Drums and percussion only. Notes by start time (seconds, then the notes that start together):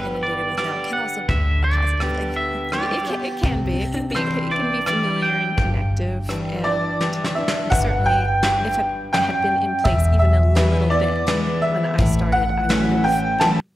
0.58 cross-stick, closed hi-hat
1.29 kick, closed hi-hat
2.00 cross-stick, closed hi-hat
2.72 cross-stick, closed hi-hat
3.43 kick, closed hi-hat
4.15 cross-stick, closed hi-hat
4.86 cross-stick, closed hi-hat
5.58 kick, closed hi-hat
6.29 cross-stick, closed hi-hat
7.00 snare
7.24 snare
7.48 snare
7.72 kick, closed hi-hat
8.43 snare, closed hi-hat
9.14 snare, closed hi-hat
9.85 kick, closed hi-hat
10.56 snare, closed hi-hat
11.28 snare, closed hi-hat
11.99 kick, closed hi-hat
12.70 snare, closed hi-hat
13.41 snare, closed hi-hat